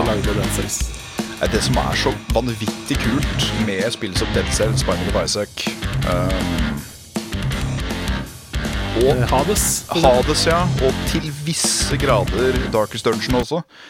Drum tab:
CC |x-x-x-x-x-x-x-x-|x-x-x-x-x-x-x-x-|x-x-x-x---------|----------------|
HH |----------------|----------------|----------------|o---o---o---o---|
SD |--o-oo------o---|--o-o-------o---|--o-oo--o-------|----o-------o---|
T2 |----------------|----------------|------------o---|----------------|
FT |----------------|----------------|--------------o-|----------------|
BD |o-o-----o------o|o-o-----o------o|o-o-------------|oo-o--o-------oo|

CC |----------------|x---------------|----------------|x---------------|
HH |o---o---o---o---|----o---o---o---|o---o---o---o---|----o---o---o---|
SD |----o-------o---|----o-------o---|----o-------o---|----o-------o---|
T2 |----------------|----------------|----------------|----------------|
FT |----------------|----------------|----------------|----------------|
BD |oo-o--o-------oo|oo-o--o----o-o--|oo-o--o----o-o--|oo-o--o-------oo|

CC |----------------|
HH |o---o---o---o---|
SD |----o-------o---|
T2 |----------------|
FT |----------------|
BD |oo-o--o-------oo|